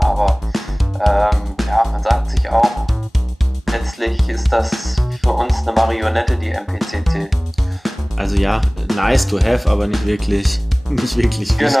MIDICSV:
0, 0, Header, 1, 3, 480
1, 0, Start_track
1, 0, Tempo, 521739
1, 17, Time_signature, 4, 2, 24, 8
1, 10801, End_track
2, 0, Start_track
2, 0, Title_t, "Analog synth bass"
2, 0, Program_c, 0, 38
2, 19, Note_on_c, 0, 31, 101
2, 271, Note_off_c, 0, 31, 0
2, 386, Note_on_c, 0, 33, 105
2, 463, Note_off_c, 0, 33, 0
2, 625, Note_on_c, 0, 31, 106
2, 703, Note_off_c, 0, 31, 0
2, 738, Note_on_c, 0, 43, 98
2, 903, Note_off_c, 0, 43, 0
2, 978, Note_on_c, 0, 33, 106
2, 1143, Note_off_c, 0, 33, 0
2, 1216, Note_on_c, 0, 34, 75
2, 1382, Note_off_c, 0, 34, 0
2, 1457, Note_on_c, 0, 34, 91
2, 1622, Note_off_c, 0, 34, 0
2, 1699, Note_on_c, 0, 33, 108
2, 1864, Note_off_c, 0, 33, 0
2, 1940, Note_on_c, 0, 33, 105
2, 2192, Note_off_c, 0, 33, 0
2, 2305, Note_on_c, 0, 35, 93
2, 2383, Note_off_c, 0, 35, 0
2, 2544, Note_on_c, 0, 33, 99
2, 2622, Note_off_c, 0, 33, 0
2, 2659, Note_on_c, 0, 45, 113
2, 2824, Note_off_c, 0, 45, 0
2, 2897, Note_on_c, 0, 35, 98
2, 3063, Note_off_c, 0, 35, 0
2, 3135, Note_on_c, 0, 36, 88
2, 3301, Note_off_c, 0, 36, 0
2, 3375, Note_on_c, 0, 33, 85
2, 3464, Note_off_c, 0, 33, 0
2, 3499, Note_on_c, 0, 35, 87
2, 3579, Note_off_c, 0, 35, 0
2, 3740, Note_on_c, 0, 36, 85
2, 3819, Note_off_c, 0, 36, 0
2, 3858, Note_on_c, 0, 35, 101
2, 4111, Note_off_c, 0, 35, 0
2, 4221, Note_on_c, 0, 38, 92
2, 4300, Note_off_c, 0, 38, 0
2, 4462, Note_on_c, 0, 35, 94
2, 4540, Note_off_c, 0, 35, 0
2, 4579, Note_on_c, 0, 47, 99
2, 4744, Note_off_c, 0, 47, 0
2, 4818, Note_on_c, 0, 35, 94
2, 4983, Note_off_c, 0, 35, 0
2, 5056, Note_on_c, 0, 38, 96
2, 5222, Note_off_c, 0, 38, 0
2, 5302, Note_on_c, 0, 38, 89
2, 5466, Note_off_c, 0, 38, 0
2, 5541, Note_on_c, 0, 40, 90
2, 5705, Note_off_c, 0, 40, 0
2, 5779, Note_on_c, 0, 40, 112
2, 6032, Note_off_c, 0, 40, 0
2, 6145, Note_on_c, 0, 42, 93
2, 6223, Note_off_c, 0, 42, 0
2, 6384, Note_on_c, 0, 40, 94
2, 6462, Note_off_c, 0, 40, 0
2, 6498, Note_on_c, 0, 52, 106
2, 6663, Note_off_c, 0, 52, 0
2, 6737, Note_on_c, 0, 40, 99
2, 6903, Note_off_c, 0, 40, 0
2, 6976, Note_on_c, 0, 42, 92
2, 7142, Note_off_c, 0, 42, 0
2, 7344, Note_on_c, 0, 38, 85
2, 7422, Note_off_c, 0, 38, 0
2, 7454, Note_on_c, 0, 33, 86
2, 7543, Note_off_c, 0, 33, 0
2, 7581, Note_on_c, 0, 32, 87
2, 7660, Note_off_c, 0, 32, 0
2, 7698, Note_on_c, 0, 31, 110
2, 7951, Note_off_c, 0, 31, 0
2, 8065, Note_on_c, 0, 33, 82
2, 8143, Note_off_c, 0, 33, 0
2, 8306, Note_on_c, 0, 31, 87
2, 8383, Note_off_c, 0, 31, 0
2, 8419, Note_on_c, 0, 43, 111
2, 8584, Note_off_c, 0, 43, 0
2, 8657, Note_on_c, 0, 34, 101
2, 8823, Note_off_c, 0, 34, 0
2, 8895, Note_on_c, 0, 35, 78
2, 9062, Note_off_c, 0, 35, 0
2, 9138, Note_on_c, 0, 35, 85
2, 9304, Note_off_c, 0, 35, 0
2, 9377, Note_on_c, 0, 33, 104
2, 9542, Note_off_c, 0, 33, 0
2, 9617, Note_on_c, 0, 33, 100
2, 9870, Note_off_c, 0, 33, 0
2, 9986, Note_on_c, 0, 35, 92
2, 10064, Note_off_c, 0, 35, 0
2, 10225, Note_on_c, 0, 33, 92
2, 10302, Note_off_c, 0, 33, 0
2, 10338, Note_on_c, 0, 45, 102
2, 10504, Note_off_c, 0, 45, 0
2, 10579, Note_on_c, 0, 45, 101
2, 10666, Note_off_c, 0, 45, 0
2, 10707, Note_on_c, 0, 47, 82
2, 10784, Note_off_c, 0, 47, 0
2, 10801, End_track
3, 0, Start_track
3, 0, Title_t, "Drums"
3, 18, Note_on_c, 9, 36, 115
3, 18, Note_on_c, 9, 42, 91
3, 110, Note_off_c, 9, 36, 0
3, 110, Note_off_c, 9, 42, 0
3, 148, Note_on_c, 9, 42, 51
3, 240, Note_off_c, 9, 42, 0
3, 255, Note_on_c, 9, 42, 71
3, 260, Note_on_c, 9, 36, 110
3, 347, Note_off_c, 9, 42, 0
3, 352, Note_off_c, 9, 36, 0
3, 387, Note_on_c, 9, 42, 49
3, 479, Note_off_c, 9, 42, 0
3, 503, Note_on_c, 9, 38, 114
3, 509, Note_on_c, 9, 39, 91
3, 595, Note_off_c, 9, 38, 0
3, 601, Note_off_c, 9, 39, 0
3, 626, Note_on_c, 9, 42, 51
3, 718, Note_off_c, 9, 42, 0
3, 734, Note_on_c, 9, 42, 72
3, 738, Note_on_c, 9, 36, 93
3, 826, Note_off_c, 9, 42, 0
3, 830, Note_off_c, 9, 36, 0
3, 861, Note_on_c, 9, 42, 48
3, 953, Note_off_c, 9, 42, 0
3, 977, Note_on_c, 9, 42, 91
3, 978, Note_on_c, 9, 36, 122
3, 1069, Note_off_c, 9, 42, 0
3, 1070, Note_off_c, 9, 36, 0
3, 1101, Note_on_c, 9, 42, 44
3, 1193, Note_off_c, 9, 42, 0
3, 1216, Note_on_c, 9, 36, 93
3, 1221, Note_on_c, 9, 42, 95
3, 1308, Note_off_c, 9, 36, 0
3, 1313, Note_off_c, 9, 42, 0
3, 1341, Note_on_c, 9, 42, 50
3, 1433, Note_off_c, 9, 42, 0
3, 1463, Note_on_c, 9, 38, 114
3, 1469, Note_on_c, 9, 39, 97
3, 1555, Note_off_c, 9, 38, 0
3, 1561, Note_off_c, 9, 39, 0
3, 1584, Note_on_c, 9, 42, 53
3, 1676, Note_off_c, 9, 42, 0
3, 1697, Note_on_c, 9, 42, 79
3, 1789, Note_off_c, 9, 42, 0
3, 1826, Note_on_c, 9, 42, 43
3, 1918, Note_off_c, 9, 42, 0
3, 1938, Note_on_c, 9, 36, 118
3, 1940, Note_on_c, 9, 42, 91
3, 2030, Note_off_c, 9, 36, 0
3, 2032, Note_off_c, 9, 42, 0
3, 2069, Note_on_c, 9, 42, 51
3, 2161, Note_off_c, 9, 42, 0
3, 2177, Note_on_c, 9, 42, 75
3, 2181, Note_on_c, 9, 36, 114
3, 2269, Note_off_c, 9, 42, 0
3, 2273, Note_off_c, 9, 36, 0
3, 2311, Note_on_c, 9, 42, 45
3, 2403, Note_off_c, 9, 42, 0
3, 2425, Note_on_c, 9, 38, 120
3, 2431, Note_on_c, 9, 39, 86
3, 2517, Note_off_c, 9, 38, 0
3, 2523, Note_off_c, 9, 39, 0
3, 2549, Note_on_c, 9, 42, 50
3, 2641, Note_off_c, 9, 42, 0
3, 2655, Note_on_c, 9, 42, 80
3, 2658, Note_on_c, 9, 36, 93
3, 2747, Note_off_c, 9, 42, 0
3, 2750, Note_off_c, 9, 36, 0
3, 2785, Note_on_c, 9, 42, 49
3, 2877, Note_off_c, 9, 42, 0
3, 2897, Note_on_c, 9, 36, 119
3, 2899, Note_on_c, 9, 42, 99
3, 2989, Note_off_c, 9, 36, 0
3, 2991, Note_off_c, 9, 42, 0
3, 3023, Note_on_c, 9, 42, 52
3, 3115, Note_off_c, 9, 42, 0
3, 3135, Note_on_c, 9, 36, 96
3, 3141, Note_on_c, 9, 42, 92
3, 3227, Note_off_c, 9, 36, 0
3, 3233, Note_off_c, 9, 42, 0
3, 3263, Note_on_c, 9, 42, 57
3, 3355, Note_off_c, 9, 42, 0
3, 3385, Note_on_c, 9, 38, 127
3, 3391, Note_on_c, 9, 39, 98
3, 3477, Note_off_c, 9, 38, 0
3, 3483, Note_off_c, 9, 39, 0
3, 3503, Note_on_c, 9, 42, 56
3, 3595, Note_off_c, 9, 42, 0
3, 3619, Note_on_c, 9, 42, 76
3, 3711, Note_off_c, 9, 42, 0
3, 3748, Note_on_c, 9, 42, 41
3, 3840, Note_off_c, 9, 42, 0
3, 3857, Note_on_c, 9, 36, 110
3, 3860, Note_on_c, 9, 42, 80
3, 3949, Note_off_c, 9, 36, 0
3, 3952, Note_off_c, 9, 42, 0
3, 3989, Note_on_c, 9, 42, 52
3, 4081, Note_off_c, 9, 42, 0
3, 4096, Note_on_c, 9, 42, 75
3, 4100, Note_on_c, 9, 36, 102
3, 4188, Note_off_c, 9, 42, 0
3, 4192, Note_off_c, 9, 36, 0
3, 4231, Note_on_c, 9, 42, 47
3, 4323, Note_off_c, 9, 42, 0
3, 4347, Note_on_c, 9, 38, 116
3, 4353, Note_on_c, 9, 39, 90
3, 4439, Note_off_c, 9, 38, 0
3, 4445, Note_off_c, 9, 39, 0
3, 4469, Note_on_c, 9, 42, 54
3, 4561, Note_off_c, 9, 42, 0
3, 4577, Note_on_c, 9, 42, 71
3, 4578, Note_on_c, 9, 36, 91
3, 4669, Note_off_c, 9, 42, 0
3, 4670, Note_off_c, 9, 36, 0
3, 4707, Note_on_c, 9, 42, 53
3, 4799, Note_off_c, 9, 42, 0
3, 4818, Note_on_c, 9, 36, 127
3, 4819, Note_on_c, 9, 42, 93
3, 4910, Note_off_c, 9, 36, 0
3, 4911, Note_off_c, 9, 42, 0
3, 4943, Note_on_c, 9, 42, 48
3, 5035, Note_off_c, 9, 42, 0
3, 5056, Note_on_c, 9, 36, 98
3, 5063, Note_on_c, 9, 42, 99
3, 5148, Note_off_c, 9, 36, 0
3, 5155, Note_off_c, 9, 42, 0
3, 5184, Note_on_c, 9, 42, 50
3, 5276, Note_off_c, 9, 42, 0
3, 5306, Note_on_c, 9, 38, 125
3, 5312, Note_on_c, 9, 39, 89
3, 5398, Note_off_c, 9, 38, 0
3, 5404, Note_off_c, 9, 39, 0
3, 5427, Note_on_c, 9, 42, 53
3, 5519, Note_off_c, 9, 42, 0
3, 5540, Note_on_c, 9, 42, 82
3, 5632, Note_off_c, 9, 42, 0
3, 5670, Note_on_c, 9, 42, 43
3, 5762, Note_off_c, 9, 42, 0
3, 5779, Note_on_c, 9, 36, 115
3, 5782, Note_on_c, 9, 42, 89
3, 5871, Note_off_c, 9, 36, 0
3, 5874, Note_off_c, 9, 42, 0
3, 5912, Note_on_c, 9, 42, 46
3, 6004, Note_off_c, 9, 42, 0
3, 6019, Note_on_c, 9, 42, 71
3, 6111, Note_off_c, 9, 42, 0
3, 6152, Note_on_c, 9, 42, 51
3, 6244, Note_off_c, 9, 42, 0
3, 6267, Note_on_c, 9, 38, 105
3, 6273, Note_on_c, 9, 39, 90
3, 6359, Note_off_c, 9, 38, 0
3, 6365, Note_off_c, 9, 39, 0
3, 6389, Note_on_c, 9, 42, 53
3, 6481, Note_off_c, 9, 42, 0
3, 6496, Note_on_c, 9, 42, 70
3, 6499, Note_on_c, 9, 36, 91
3, 6588, Note_off_c, 9, 42, 0
3, 6591, Note_off_c, 9, 36, 0
3, 6626, Note_on_c, 9, 42, 52
3, 6718, Note_off_c, 9, 42, 0
3, 6738, Note_on_c, 9, 36, 122
3, 6739, Note_on_c, 9, 42, 88
3, 6830, Note_off_c, 9, 36, 0
3, 6831, Note_off_c, 9, 42, 0
3, 6863, Note_on_c, 9, 42, 52
3, 6955, Note_off_c, 9, 42, 0
3, 6976, Note_on_c, 9, 36, 93
3, 6982, Note_on_c, 9, 42, 91
3, 7068, Note_off_c, 9, 36, 0
3, 7074, Note_off_c, 9, 42, 0
3, 7102, Note_on_c, 9, 42, 56
3, 7194, Note_off_c, 9, 42, 0
3, 7224, Note_on_c, 9, 38, 110
3, 7230, Note_on_c, 9, 39, 95
3, 7316, Note_off_c, 9, 38, 0
3, 7322, Note_off_c, 9, 39, 0
3, 7344, Note_on_c, 9, 42, 57
3, 7436, Note_off_c, 9, 42, 0
3, 7459, Note_on_c, 9, 42, 74
3, 7551, Note_off_c, 9, 42, 0
3, 7588, Note_on_c, 9, 42, 44
3, 7680, Note_off_c, 9, 42, 0
3, 7699, Note_on_c, 9, 36, 121
3, 7702, Note_on_c, 9, 42, 89
3, 7791, Note_off_c, 9, 36, 0
3, 7794, Note_off_c, 9, 42, 0
3, 7832, Note_on_c, 9, 42, 51
3, 7924, Note_off_c, 9, 42, 0
3, 7937, Note_on_c, 9, 42, 73
3, 7941, Note_on_c, 9, 36, 104
3, 8029, Note_off_c, 9, 42, 0
3, 8033, Note_off_c, 9, 36, 0
3, 8072, Note_on_c, 9, 42, 52
3, 8164, Note_off_c, 9, 42, 0
3, 8187, Note_on_c, 9, 38, 111
3, 8193, Note_on_c, 9, 39, 90
3, 8279, Note_off_c, 9, 38, 0
3, 8285, Note_off_c, 9, 39, 0
3, 8310, Note_on_c, 9, 42, 52
3, 8402, Note_off_c, 9, 42, 0
3, 8417, Note_on_c, 9, 42, 80
3, 8418, Note_on_c, 9, 36, 94
3, 8509, Note_off_c, 9, 42, 0
3, 8510, Note_off_c, 9, 36, 0
3, 8545, Note_on_c, 9, 42, 55
3, 8637, Note_off_c, 9, 42, 0
3, 8657, Note_on_c, 9, 36, 127
3, 8660, Note_on_c, 9, 42, 87
3, 8749, Note_off_c, 9, 36, 0
3, 8752, Note_off_c, 9, 42, 0
3, 8781, Note_on_c, 9, 42, 48
3, 8873, Note_off_c, 9, 42, 0
3, 8895, Note_on_c, 9, 36, 88
3, 8901, Note_on_c, 9, 42, 90
3, 8987, Note_off_c, 9, 36, 0
3, 8993, Note_off_c, 9, 42, 0
3, 9021, Note_on_c, 9, 42, 57
3, 9113, Note_off_c, 9, 42, 0
3, 9142, Note_on_c, 9, 38, 115
3, 9148, Note_on_c, 9, 39, 96
3, 9234, Note_off_c, 9, 38, 0
3, 9240, Note_off_c, 9, 39, 0
3, 9261, Note_on_c, 9, 42, 52
3, 9353, Note_off_c, 9, 42, 0
3, 9375, Note_on_c, 9, 42, 74
3, 9467, Note_off_c, 9, 42, 0
3, 9504, Note_on_c, 9, 42, 42
3, 9596, Note_off_c, 9, 42, 0
3, 9616, Note_on_c, 9, 36, 125
3, 9616, Note_on_c, 9, 42, 87
3, 9708, Note_off_c, 9, 36, 0
3, 9708, Note_off_c, 9, 42, 0
3, 9748, Note_on_c, 9, 42, 50
3, 9840, Note_off_c, 9, 42, 0
3, 9854, Note_on_c, 9, 42, 75
3, 9860, Note_on_c, 9, 36, 109
3, 9946, Note_off_c, 9, 42, 0
3, 9952, Note_off_c, 9, 36, 0
3, 9989, Note_on_c, 9, 42, 50
3, 10081, Note_off_c, 9, 42, 0
3, 10104, Note_on_c, 9, 38, 117
3, 10110, Note_on_c, 9, 39, 86
3, 10196, Note_off_c, 9, 38, 0
3, 10202, Note_off_c, 9, 39, 0
3, 10227, Note_on_c, 9, 42, 48
3, 10319, Note_off_c, 9, 42, 0
3, 10334, Note_on_c, 9, 42, 77
3, 10338, Note_on_c, 9, 36, 88
3, 10426, Note_off_c, 9, 42, 0
3, 10430, Note_off_c, 9, 36, 0
3, 10465, Note_on_c, 9, 42, 53
3, 10557, Note_off_c, 9, 42, 0
3, 10578, Note_on_c, 9, 36, 122
3, 10584, Note_on_c, 9, 38, 58
3, 10670, Note_off_c, 9, 36, 0
3, 10676, Note_off_c, 9, 38, 0
3, 10801, End_track
0, 0, End_of_file